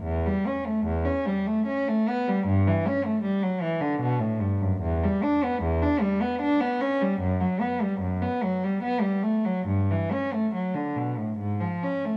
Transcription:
X:1
M:3/4
L:1/16
Q:1/4=75
K:Edor
V:1 name="Cello" clef=bass
E,, G, C A, E,, C G, A, C A, B, G, | G,, E, C A, G, F, E, D, B,, A,, G,, F,, | E,, G, D B, E,, D G, B, D B, C G, | F,, F, B, G, F,, B, F, G, B, G, A, F, |
G,, E, C A, F, D, B,, A,, ^G,, ^E, C A, |]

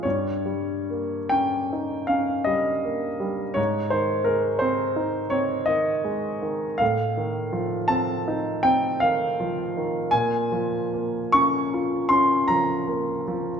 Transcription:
X:1
M:9/8
L:1/8
Q:3/8=54
K:Ab
V:1 name="Grand piano"
d3 g2 f e3 | d c B c2 d e3 | f3 =a2 g f3 | a3 d'2 c' b3 |]
V:2 name="Grand piano" clef=bass
G,, G, B, D E D G, B, G, | A,, E, A, C E C E, A, E, | =A,, E, F, C E C E, F, E, | B,, F, B, D F D F, B, F, |]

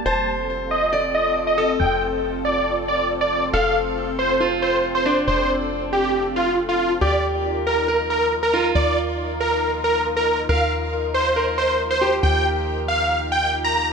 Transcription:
X:1
M:4/4
L:1/16
Q:1/4=138
K:Fmix
V:1 name="Supersaw synth"
a2 z4 e3 z e2 z e2 z | g2 z4 d3 z d2 z d2 z | f2 z4 c3 z c2 z c2 z | c2 z4 G3 z F2 z F2 z |
d2 z4 B3 z B2 z B2 z | d2 z4 B3 z B2 z B2 z | f2 z4 c3 z c2 z c2 z | g2 z4 f3 z g2 z b2 z |]
V:2 name="Grand piano"
c8 d6 A2- | A16 | A8 F6 D2- | D16 |
G8 B6 F2- | F16 | B8 B6 G2- | G16 |]
V:3 name="Analog synth pad"
[CFA]16- | [CFA]16- | [CFA]16- | [CFA]16 |
[EFB]16- | [EFB]16- | [EFB]16- | [EFB]16 |]
V:4 name="Analog synth bass" clef=bass
F,,,16 | F,,,16 | F,,,16 | F,,,16 |
E,,16 | E,,16 | E,,16 | E,,16 |]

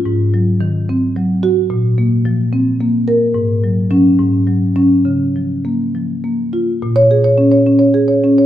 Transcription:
X:1
M:6/8
L:1/16
Q:3/8=71
K:Db
V:1 name="Marimba"
z8 z2 G2 | z8 z2 B2 | z4 D2 z4 D2 | z8 z2 F2 |
[K:Bbm] z d2 z8 z |]
V:2 name="Marimba" clef=bass
A,,2 G,2 E,2 C2 G,3 z | B,,2 B,2 F,2 C2 B,3 z | A,,2 G,2 G,2 A,,2 G,2 G,2 | D,2 F,2 B,2 F,2 B,3 z |
[K:Bbm] B,,2 A d D d D d A d D d |]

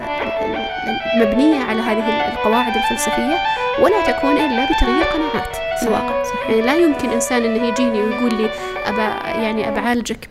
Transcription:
X:1
M:6/8
L:1/16
Q:3/8=61
K:Glyd
V:1 name="Violin"
D e A g f g e c A G F E | D f B a g a D f g a B c | [K:Bm] E f B a g a F d ^A f e f | B, c B e d e B, c d e B c |
B, d F d F d B G E D C B, |]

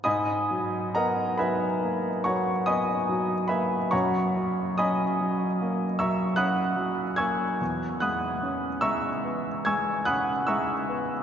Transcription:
X:1
M:9/8
L:1/8
Q:3/8=48
K:G#m
V:1 name="Grand piano"
[dgbd']2 [Adfa] [Begb]2 [cfac'] [dgbd']2 [Begb] | [cfac']2 [dgbd']3 [eac'e'] [fbd'f']2 [gc'e'g'] | z [fbd'f']2 [eac'e']2 [gc'e'g'] [fbd'f'] [eac'e']2 |]
V:2 name="Grand piano" clef=bass
G,, F, B, F, A, F, B, F, A, | F,, F, C F, A, F, C F, A, | E,, G, C G, B, G, C G, B, |]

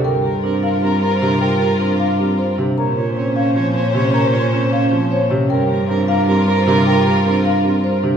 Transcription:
X:1
M:7/8
L:1/8
Q:1/4=154
K:Bblyd
V:1 name="Marimba"
g z2 f z c z | g z2 f z c z | b z2 f z _d z | b z2 f z _d z |
g z2 f z c z | g z2 f z c z |]
V:2 name="Soprano saxophone"
B B B B B B B | B B B B B B z | _d d d d d d d | _d d d d d d z |
B B B B B B B | B B B B B B z |]
V:3 name="Violin section"
[FB]6- [FB]- | [FB]6 z | [_Dc]6- [Dc]- | [_Dc]6 z |
[FB]6- [FB]- | [FB]6 z |]
V:4 name="Vibraphone"
B G D D C c D | B G D D C c D | B F _D D C c D | B F _D D C c D |
B G D D C c D | B G D D C c D |]
V:5 name="Grand piano" clef=bass
z2 C z G, z C, | z2 C z G, z C, | z2 C z F, z C, | z2 C z F, z C, |
z2 C z G, z C, | z2 C z G, z C, |]
V:6 name="Cello" clef=bass
G,,6- G,,- | G,,6- G,, | B,,6- B,,- | B,,6- B,, |
G,,6- G,,- | G,,6- G,, |]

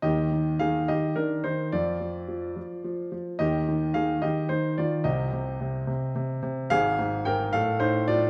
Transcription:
X:1
M:6/8
L:1/8
Q:3/8=72
K:Eb
V:1 name="Grand piano"
[Ge]2 [Af] [Ge] [DB] [Ec] | [Fd]4- [Fd] z | [Ge]2 [Af] [Ge] [Ec] [Fd] | [Ge]4- [Ge] z |
[Af]2 [Bg] [=Af] [Ec] [Fd] |]
V:2 name="Grand piano" clef=bass
[E,,E,] E, E, E, E, E, | [F,,F,] F, F, F, F, F, | [E,,E,] E, E, E, E, E, | [C,,C,] C, C, C, C, C, |
[A,,,A,,] A,, A,, =A,, A,, A,, |]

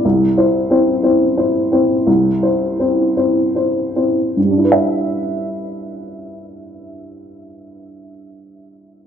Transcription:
X:1
M:6/8
L:1/8
Q:3/8=51
K:G
V:1 name="Upright piano"
C,, [Ec] [CEc] [CEc] [Ec] [CEc] | C,, [Ec] [CEc] [CEc] [Ec] [CEc] | [G,,G,DEBe]6- | [G,,G,DEBe]6 |]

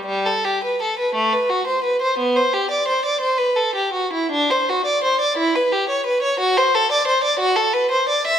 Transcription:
X:1
M:6/8
L:1/16
Q:3/8=58
K:G
V:1 name="Violin"
G, A G B A B A, B F c B c | B, c G d c d c B A G F E | D c F d c d E B G ^c B c | F c A d c d F A B c d e |]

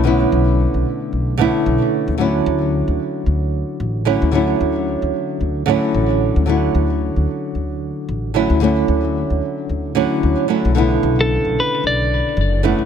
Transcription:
X:1
M:4/4
L:1/16
Q:"Swing 16ths" 1/4=112
K:D
V:1 name="Clean electric guitar"
z16 | z16 | z16 | z16 |
z16 | z3 A3 B2 d6 z2 |]
V:2 name="Nylon-string guitar"
[D,A,B,CE]8- [D,A,B,CE]2 [D,A,B,CE]6 | [D,F,A,CE]12- [D,F,A,CE]2 [D,F,A,CE]2 | [D,F,A,CE]8- [D,F,A,CE]2 [D,F,A,CE]6 | [D,F,A,CE]12- [D,F,A,CE]2 [D,F,A,CE]2 |
[D,F,A,CE]8- [D,F,A,CE]2 [D,F,A,CE]4 [D,F,A,CE]2 | [C,D,A,B,E]12- [C,D,A,B,E]2 [D,A,B,CE]2 |]
V:3 name="Upright bass" clef=bass
B,,,2 B,,,3 B,,, z2 B,,,3 z B,,, z2 D,,- | D,,2 D,,3 D,, z2 D,,3 z A,,,3 D,,- | D,,2 D,,3 D,, z2 D,,3 z A,,,3 D,,- | D,,2 D,,3 D,, z2 D,,3 z A,,,3 D,,- |
D,,2 D,,3 D,, z2 D,,3 z D,, z2 B,,,- | B,,,2 B,,,3 B,,, z2 B,,,3 z F,,,3 B,,, |]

